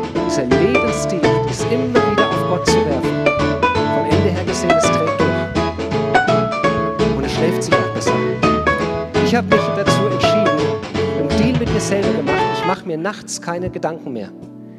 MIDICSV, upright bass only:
0, 0, Header, 1, 3, 480
1, 0, Start_track
1, 0, Key_signature, 3, "major"
1, 0, Tempo, 359712
1, 207, Time_signature, 4, 2, 24, 8
1, 17003, End_track
2, 0, Start_track
2, 0, Title_t, "Upright bass"
2, 0, Program_c, 0, 32
2, 0, Note_on_c, 0, 40, 99
2, 191, Note_off_c, 0, 40, 0
2, 203, Note_on_c, 0, 38, 69
2, 670, Note_off_c, 0, 38, 0
2, 677, Note_on_c, 0, 41, 93
2, 1147, Note_off_c, 0, 41, 0
2, 1161, Note_on_c, 0, 37, 74
2, 1629, Note_off_c, 0, 37, 0
2, 1637, Note_on_c, 0, 35, 101
2, 2107, Note_off_c, 0, 35, 0
2, 2119, Note_on_c, 0, 33, 76
2, 2588, Note_off_c, 0, 33, 0
2, 2601, Note_on_c, 0, 32, 86
2, 3069, Note_off_c, 0, 32, 0
2, 3082, Note_on_c, 0, 33, 84
2, 3549, Note_off_c, 0, 33, 0
2, 3559, Note_on_c, 0, 40, 105
2, 4028, Note_off_c, 0, 40, 0
2, 4044, Note_on_c, 0, 38, 76
2, 4510, Note_off_c, 0, 38, 0
2, 4523, Note_on_c, 0, 40, 95
2, 4990, Note_off_c, 0, 40, 0
2, 5003, Note_on_c, 0, 44, 80
2, 5470, Note_off_c, 0, 44, 0
2, 5481, Note_on_c, 0, 42, 96
2, 5948, Note_off_c, 0, 42, 0
2, 5964, Note_on_c, 0, 40, 80
2, 6430, Note_off_c, 0, 40, 0
2, 6445, Note_on_c, 0, 44, 94
2, 6911, Note_off_c, 0, 44, 0
2, 6924, Note_on_c, 0, 42, 79
2, 7391, Note_off_c, 0, 42, 0
2, 7405, Note_on_c, 0, 40, 91
2, 7871, Note_off_c, 0, 40, 0
2, 7887, Note_on_c, 0, 33, 81
2, 8352, Note_off_c, 0, 33, 0
2, 8367, Note_on_c, 0, 35, 95
2, 8660, Note_off_c, 0, 35, 0
2, 8847, Note_on_c, 0, 37, 74
2, 9312, Note_off_c, 0, 37, 0
2, 9326, Note_on_c, 0, 36, 107
2, 9792, Note_off_c, 0, 36, 0
2, 9807, Note_on_c, 0, 35, 78
2, 10272, Note_off_c, 0, 35, 0
2, 10285, Note_on_c, 0, 33, 101
2, 10752, Note_off_c, 0, 33, 0
2, 10767, Note_on_c, 0, 35, 80
2, 11233, Note_off_c, 0, 35, 0
2, 11246, Note_on_c, 0, 39, 102
2, 11712, Note_off_c, 0, 39, 0
2, 11728, Note_on_c, 0, 40, 71
2, 12193, Note_off_c, 0, 40, 0
2, 12207, Note_on_c, 0, 42, 96
2, 12672, Note_off_c, 0, 42, 0
2, 12687, Note_on_c, 0, 44, 78
2, 13152, Note_off_c, 0, 44, 0
2, 13163, Note_on_c, 0, 47, 104
2, 13630, Note_off_c, 0, 47, 0
2, 13643, Note_on_c, 0, 45, 86
2, 14110, Note_off_c, 0, 45, 0
2, 14123, Note_on_c, 0, 44, 92
2, 14418, Note_off_c, 0, 44, 0
2, 14599, Note_on_c, 0, 42, 78
2, 15068, Note_off_c, 0, 42, 0
2, 15073, Note_on_c, 0, 40, 106
2, 15545, Note_off_c, 0, 40, 0
2, 15562, Note_on_c, 0, 33, 78
2, 16332, Note_off_c, 0, 33, 0
2, 16523, Note_on_c, 0, 35, 73
2, 16933, Note_off_c, 0, 35, 0
2, 17003, End_track
3, 0, Start_track
3, 0, Title_t, "Muted upright bass strokes"
3, 8687, Note_on_c, 9, 29, 37
3, 8820, Note_off_c, 9, 29, 0
3, 14436, Note_on_c, 9, 29, 42
3, 14570, Note_off_c, 9, 29, 0
3, 17003, End_track
0, 0, End_of_file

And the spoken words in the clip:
dieser Lebensstil, dies immer wieder auf Gott zu werfen, vom Ende her gesehen, es trägt durch. Und es schläft sich auch besser. Ich habe mich dazu entschieden, einen Deal mit mir selber gemacht. Ich mache mir nachts keine Gedanken mehr.